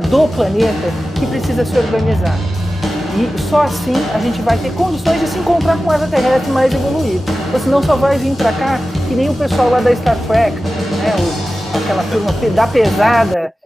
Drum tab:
CC |----------------|x---------------|----------------|----------------|
HH |o-o-o-o-o-o-----|--o-o-o-o-o-o-o-|o-o-o-o-o-o-o-o-|o-o-o-o-o-o-o-o-|
SD |----oo------o---|----ooo---o-o---|----oo------o---|----o-------o---|
T1 |-------------o--|----------------|----------------|----------------|
T2 |--------------o-|----------------|----------------|----------------|
FT |---------------o|----------------|----------------|----------------|
BD |o---o---o-o-----|o---o---o-------|o---o---o-------|o---o---o-------|

CC |----------------|x---------------|
HH |o-o-o-o-o-o-----|--o-o-o-o-o-o-o-|
SD |----o-------oooo|----o-------o---|
T1 |----------------|----------------|
T2 |----------------|----------------|
FT |----------------|----------------|
BD |o---o---o-o-----|o-------o---o---|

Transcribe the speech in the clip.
do planeta que precisa se organizar. E só assim a gente vai ter condições de se encontrar com um extraterrestre mais evoluído. Ou senão só vai vir para cá que nem o pessoal lá da Star Trek, né? Os, aquela turma da pesada,